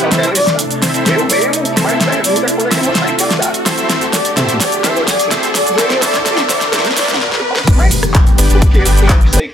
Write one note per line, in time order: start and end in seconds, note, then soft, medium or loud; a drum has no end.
0.00 riser medium
0.12 3.86 C3 medium
0.12 7.64 A3 medium
0.12 0.28 C4 medium
0.12 0.28 E4 medium
0.12 3.86 E4 medium
0.12 0.28 A4 medium
0.12 3.86 A4 medium
0.12 0.28 C5 medium
0.12 0.28 E5 loud
0.12 snare soft
0.12 closed hi-hat medium
0.12 cabasa soft
0.23 closed hi-hat soft
0.23 cabasa soft
0.35 0.48 D5 medium
0.35 open hi-hat loud
0.35 cabasa medium
0.47 snare soft
0.47 closed hi-hat soft
0.47 cabasa soft
0.59 closed hi-hat medium
0.59 cabasa soft
0.71 closed hi-hat soft
0.71 cabasa soft
0.82 0.92 C4 medium
0.82 0.92 E4 medium
0.82 0.92 A4 medium
0.82 0.92 C5 medium
0.82 0.92 E5 medium
0.82 snare medium
0.82 open hi-hat loud
0.82 cabasa medium
0.94 1.04 C4 medium
0.94 1.04 E4 medium
0.94 1.04 A4 medium
0.94 1.04 C5 medium
0.94 1.04 E5 medium
0.94 closed hi-hat soft
0.94 cabasa soft
1.06 1.22 C4 medium
1.06 1.22 E4 medium
1.06 1.22 A4 medium
1.06 1.22 C5 medium
1.06 1.22 E5 loud
1.06 snare medium
1.06 closed hi-hat medium
1.06 cabasa soft
1.18 cabasa soft
1.30 1.43 D5 medium
1.30 open hi-hat loud
1.30 cabasa medium
1.41 closed hi-hat soft
1.41 cabasa soft
1.53 closed hi-hat medium
1.53 cabasa soft
1.65 closed hi-hat soft
1.65 cabasa soft
1.77 1.87 C4 medium
1.77 1.87 E4 medium
1.77 1.87 A4 medium
1.77 1.87 C5 medium
1.77 1.87 E5 medium
1.77 snare medium
1.77 open hi-hat loud
1.77 cabasa medium
1.89 1.99 C4 medium
1.89 1.99 E4 medium
1.89 1.99 A4 medium
1.89 1.99 C5 medium
1.89 1.99 E5 medium
1.89 closed hi-hat soft
1.89 cabasa soft
2.01 2.17 C4 medium
2.01 2.17 E4 medium
2.01 2.17 A4 medium
2.01 2.17 C5 medium
2.01 2.17 E5 loud
2.01 snare medium
2.01 closed hi-hat medium
2.01 cabasa soft
2.12 closed hi-hat soft
2.12 cabasa soft
2.24 2.37 D5 medium
2.24 open hi-hat loud
2.24 cabasa medium
2.36 closed hi-hat medium
2.36 cabasa soft
2.48 closed hi-hat medium
2.48 cabasa soft
2.60 closed hi-hat soft
2.60 cabasa soft
2.71 2.81 C4 medium
2.71 2.81 E4 medium
2.71 2.81 A4 medium
2.71 2.81 C5 medium
2.71 2.81 E5 medium
2.71 snare medium
2.71 open hi-hat loud
2.71 cabasa medium
2.83 2.93 C4 medium
2.83 2.93 E4 medium
2.83 2.93 A4 medium
2.83 2.93 C5 medium
2.83 2.93 E5 medium
2.83 closed hi-hat medium
2.83 cabasa soft
2.95 3.11 C4 medium
2.95 3.11 E4 medium
2.95 3.11 A4 medium
2.95 3.11 C5 medium
2.95 3.11 E5 loud
2.95 snare medium
2.95 closed hi-hat medium
2.95 cabasa soft
3.07 cabasa soft
3.19 3.32 D5 medium
3.19 open hi-hat loud
3.19 cabasa medium
3.31 snare medium
3.31 closed hi-hat soft
3.31 cabasa soft
3.42 closed hi-hat medium
3.42 cabasa soft
3.54 closed hi-hat soft
3.54 cabasa soft
3.66 3.76 C4 medium
3.66 3.76 E4 medium
3.66 3.76 A4 medium
3.66 3.76 C5 medium
3.66 3.76 E5 medium
3.66 snare medium
3.66 open hi-hat loud
3.66 cabasa medium
3.78 3.88 C4 medium
3.78 3.88 E4 medium
3.78 3.88 A4 medium
3.78 3.88 C5 medium
3.78 3.88 E5 medium
3.78 closed hi-hat medium
3.78 cabasa soft
3.89 7.64 D3 medium
3.89 4.06 C4 loud
3.89 4.06 E4 medium
3.89 7.64 F#4 medium
3.89 7.64 A4 medium
3.89 4.06 A4 medium
3.89 4.06 C5 medium
3.89 4.06 E5 loud
3.89 snare medium
3.89 closed hi-hat medium
3.89 cabasa soft
4.01 closed hi-hat soft
4.01 cabasa soft
4.13 4.26 D5 medium
4.13 snare medium
4.13 open hi-hat loud
4.13 cabasa medium
4.25 closed hi-hat medium
4.25 cabasa soft
4.37 4.53 C4 loud
4.37 4.53 E4 medium
4.37 4.53 A4 medium
4.37 4.53 C5 medium
4.37 4.53 E5 loud
4.37 snare medium
4.37 closed hi-hat medium
4.37 cabasa soft
4.49 closed hi-hat soft
4.49 cabasa soft
4.60 4.73 D5 medium
4.60 snare medium
4.60 open hi-hat loud
4.60 cabasa medium
4.72 closed hi-hat medium
4.72 cabasa soft
4.84 5.00 C4 loud
4.84 5.00 E4 medium
4.84 5.00 A4 medium
4.84 5.00 C5 medium
4.84 5.00 E5 loud
4.84 snare medium
4.84 closed hi-hat medium
4.84 cabasa soft
4.96 cabasa soft
5.08 5.21 D5 loud
5.08 snare medium
5.08 open hi-hat loud
5.08 cabasa medium
5.19 closed hi-hat medium
5.19 cabasa soft
5.31 5.48 C4 loud
5.31 5.48 E4 medium
5.31 5.47 A4 medium
5.31 5.48 C5 medium
5.31 5.48 E5 loud
5.31 snare medium
5.31 closed hi-hat medium
5.31 cabasa soft
5.43 closed hi-hat soft
5.43 cabasa soft
5.55 5.68 D5 loud
5.55 snare medium
5.55 open hi-hat loud
5.55 cabasa medium
5.67 closed hi-hat medium
5.67 cabasa soft
5.78 5.95 C4 loud
5.78 5.95 E4 medium
5.78 5.95 A4 medium
5.78 5.95 C5 loud
5.78 5.92 D5 medium
5.78 5.95 E5 loud
5.78 snare medium
5.78 closed hi-hat medium
5.78 cabasa soft
5.90 snare medium
5.90 closed hi-hat soft
5.90 cabasa soft
6.02 6.18 C4 loud
6.02 6.18 E4 medium
6.02 6.18 A4 medium
6.02 6.18 C5 medium
6.02 6.15 D5 medium
6.02 6.18 E5 loud
6.02 snare medium
6.02 open hi-hat loud
6.02 cabasa medium
6.14 snare medium
6.14 closed hi-hat medium
6.14 cabasa soft
6.26 6.42 C4 loud
6.26 6.42 E4 medium
6.26 6.42 A4 medium
6.26 6.42 C5 medium
6.26 6.39 D5 loud
6.26 6.42 E5 loud
6.26 snare loud
6.26 closed hi-hat medium
6.26 cabasa soft
6.37 snare medium
6.37 closed hi-hat soft
6.37 cabasa soft
6.49 6.66 C4 loud
6.49 6.66 E4 medium
6.49 6.66 A4 medium
6.49 6.66 C5 medium
6.49 6.62 D5 loud
6.49 6.66 E5 loud
6.49 snare loud
6.49 open hi-hat loud
6.49 cabasa medium
6.61 snare medium
6.61 closed hi-hat medium
6.61 cabasa soft
6.73 6.89 C4 loud
6.73 6.89 E4 loud
6.73 6.89 A4 loud
6.73 6.89 C5 medium
6.73 6.86 D5 medium
6.73 6.89 E5 loud
6.73 snare loud
6.73 closed hi-hat medium
6.73 cabasa soft
6.79 snare medium
6.85 snare medium
6.85 closed hi-hat soft
6.85 cabasa soft
6.91 snare medium
6.97 7.13 C4 loud
6.97 7.13 E4 loud
6.97 7.13 A4 medium
6.97 7.13 C5 loud
6.97 7.10 D5 loud
6.97 7.13 E5 loud
6.97 snare loud
6.97 open hi-hat loud
6.97 cabasa medium
7.02 snare medium
7.08 snare loud
7.08 closed hi-hat medium
7.08 cabasa soft
7.14 snare loud
7.20 snare medium
7.32 snare medium
7.56 snare medium
7.67 7.81 G1 medium
7.67 9.40 D3 medium
7.67 9.40 G3 medium
7.67 9.40 B3 medium
7.67 7.84 B3 loud
7.67 7.84 D4 medium
7.67 9.40 G4 medium
7.67 7.84 G4 medium
7.67 7.84 B4 medium
7.67 7.84 D5 loud
7.67 kick loud
7.67 closed hi-hat medium
7.67 crash loud
7.67 impact medium
7.67 cabasa soft
7.79 closed hi-hat soft
7.79 cabasa soft
7.91 open hi-hat loud
7.91 cabasa medium
8.03 cross-stick medium
8.03 closed hi-hat medium
8.03 cabasa soft
8.14 kick loud
8.14 clap loud
8.14 closed hi-hat medium
8.14 cabasa soft
8.26 closed hi-hat soft
8.26 cabasa soft
8.38 8.48 G1 loud
8.38 8.48 B3 medium
8.38 8.48 D4 medium
8.38 8.48 G4 medium
8.38 8.48 B4 medium
8.38 8.48 D5 medium
8.38 open hi-hat loud
8.38 cabasa medium
8.50 8.83 G1 medium
8.50 8.83 B3 medium
8.50 8.83 D4 medium
8.50 8.83 G4 medium
8.50 8.83 B4 medium
8.50 8.83 D5 medium
8.50 closed hi-hat medium
8.50 cabasa soft
8.62 kick loud
8.62 closed hi-hat medium
8.62 cabasa soft
8.74 cabasa soft
8.85 9.30 G1 loud
8.85 9.12 B3 medium
8.85 9.12 D4 medium
8.85 9.12 G4 medium
8.85 9.12 B4 medium
8.85 9.12 G5 medium
8.85 open hi-hat loud
8.85 cabasa medium
8.97 closed hi-hat medium
8.97 cabasa soft
9.09 kick loud
9.09 clap loud
9.09 closed hi-hat medium
9.09 cabasa soft
9.21 closed hi-hat soft
9.21 cabasa soft
9.33 9.40 G1 loud
9.33 9.40 B3 medium
9.33 9.40 D4 medium
9.33 9.40 G4 medium
9.33 9.40 B4 medium
9.33 9.40 G5 loud
9.33 open hi-hat loud
9.33 cabasa medium